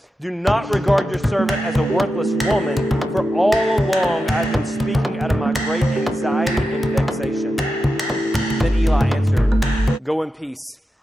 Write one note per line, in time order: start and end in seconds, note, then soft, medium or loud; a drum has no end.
0.47 0.61 D4 medium
0.47 kick loud
0.47 high conga medium
0.47 low conga medium
0.73 muted conga medium
0.88 0.93 A4 medium
0.88 high conga medium
0.98 kick loud
1.14 muted conga soft
1.24 high conga medium
1.24 low conga medium
1.39 1.44 A3 medium
1.49 finger snap medium
1.49 kick loud
1.49 muted conga medium
1.49 high conga medium
1.74 1.88 B4 medium
1.74 high conga medium
1.90 1.95 G4 medium
2.00 2.13 D4 medium
2.00 kick loud
2.00 muted conga soft
2.15 2.20 E4 medium
2.25 2.33 A3 medium
2.40 finger snap medium
2.40 muted conga soft
2.51 2.59 G4 medium
2.51 kick loud
2.51 high conga medium
2.66 2.71 A4 medium
2.77 muted conga medium
2.91 3.00 D4 medium
2.91 high conga loud
3.01 3.15 D4 medium
3.01 kick loud
3.16 3.22 E4 medium
3.16 muted conga soft
3.52 3.60 G4 loud
3.52 finger snap medium
3.52 kick loud
3.52 muted conga soft
3.52 high conga medium
3.78 3.92 D5 medium
3.78 high conga medium
3.93 finger snap medium
3.93 kick medium
4.03 kick loud
4.03 muted conga soft
4.28 4.42 A3 medium
4.28 finger snap medium
4.28 high conga medium
4.28 low conga medium
4.43 muted conga soft
4.54 4.68 D4 medium
4.54 kick loud
4.54 high conga medium
4.54 low conga medium
4.80 muted conga soft
4.95 5.00 A4 medium
4.95 high conga loud
5.05 kick loud
5.21 muted conga soft
5.30 high conga medium
5.30 low conga medium
5.46 5.51 A3 medium
5.55 finger snap medium
5.55 kick loud
5.55 muted conga soft
5.55 high conga medium
5.81 5.95 C5 medium
5.81 high conga medium
5.96 6.02 G4 medium
6.07 6.20 D4 medium
6.07 kick loud
6.07 muted conga soft
6.22 6.27 E4 medium
6.32 6.40 A3 medium
6.46 finger snap medium
6.46 muted conga medium
6.57 6.66 G4 medium
6.57 kick loud
6.57 high conga medium
6.57 low conga medium
6.73 6.78 A4 medium
6.83 muted conga soft
6.97 7.07 D4 medium
6.97 high conga loud
7.08 7.22 D4 medium
7.08 kick loud
7.23 7.29 E4 medium
7.23 muted conga soft
7.58 7.67 G4 loud
7.58 finger snap medium
7.58 kick loud
7.58 muted conga soft
7.58 high conga medium
7.84 7.93 E4 medium
7.84 high conga medium
7.99 finger snap medium
7.99 kick medium
8.09 8.24 E4 medium
8.09 kick loud
8.09 muted conga soft
8.25 8.34 E4 medium
8.34 8.50 A3 loud
8.34 finger snap medium
8.34 high conga medium
8.34 low conga medium
8.50 muted conga soft
8.60 8.97 G1 medium
8.60 8.74 D4 medium
8.60 kick loud
8.60 high conga medium
8.60 low conga medium
8.87 muted conga soft
9.01 9.34 G2 medium
9.01 9.07 A4 medium
9.01 high conga loud
9.11 kick loud
9.27 muted conga soft
9.37 9.74 G1 loud
9.37 high conga medium
9.37 low conga medium
9.52 9.58 A3 medium
9.62 finger snap medium
9.62 kick loud
9.62 muted conga medium
9.62 high conga medium
9.77 9.86 G1 medium
9.87 10.00 B4 medium
9.87 high conga medium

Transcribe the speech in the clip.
Do not regard your servant as a worthless woman, for all along I've been speaking out of my great anxiety and vexation. Then Eli answered, Go in peace,